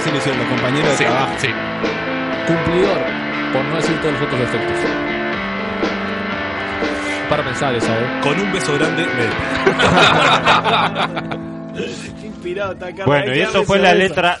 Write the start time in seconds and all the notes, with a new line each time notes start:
Already playing: A2 E3 A3 C4 E4 A4
0.07 C2 C4, kick, ride, shaker
0.19 shaker
0.31 D2 D3 F#3 C4 D4 A4, kick, ride, shaker
0.43 shaker
0.56 B1 A3 D4 A4, kick, ride, shaker
0.60 C4
0.81 E1 E3 B3 E4 G#4, snare, ride, shaker
1.06 G#1 E3 G#4, snare, shaker
1.11 E4
1.19 kick, shaker
1.31 A1 A2 E3 A3, kick, open hi-hat
1.36 C4
1.56 E3
1.81 E3 A3 C4, snare, open hi-hat
2.06 C4
2.11 A3
2.30 A1 E3 A3 E4, kick, open hi-hat
2.35 C4
2.56 C4 B4
2.61 A3
2.81 E4, snare, open hi-hat
3.06 D2 D3 A3 D4, kick
3.10 F3
3.31 D3 F3 A3 D4, open hi-hat
3.57 A3
3.82 D3 F3 A3 D4, snare, open hi-hat
4.06 A3 D4
4.30 D2 F3 A3 D4, kick, open hi-hat
4.56 D3 A3 D4 F4, kick
4.82 D4, snare, open hi-hat
5.06 D2 A3 D4 F4, kick
5.31 G1 G3 A3 D4, kick, open hi-hat
5.59 A3
5.81 G3 A3 D4, snare, open hi-hat
6.06 A3 D4
6.10 A3
6.30 G1 G3 A3 D4, kick, open hi-hat
6.56 A3 D4 G4
6.82 D4, snare, open hi-hat
7.05 G1 A3 D4 G4
7.30 A1 A2 E3 A3 C4, kick, open hi-hat
7.57 E3
7.80 E3 A3 C4, snare, open hi-hat
8.05 A3 C4
8.30 D2 D3 A3 C4 F#4, kick, open hi-hat
8.55 C2 F#4, kick
8.59 C4
8.80 B1 C4, snare, open hi-hat
9.05 A1 C4 F#4, snare
9.19 snare
9.30 A1 A2 E3 A3 C4 E4 A4, kick, crash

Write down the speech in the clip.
se lo hicieron los compañeros de Sí, trabajo. sí. Cumplidor. Por no decir todos los otros defectos. Es para pensar esa, ¿eh? Con un beso grande me despido. Qué inspirado está acá. Bueno, y eso fue la letra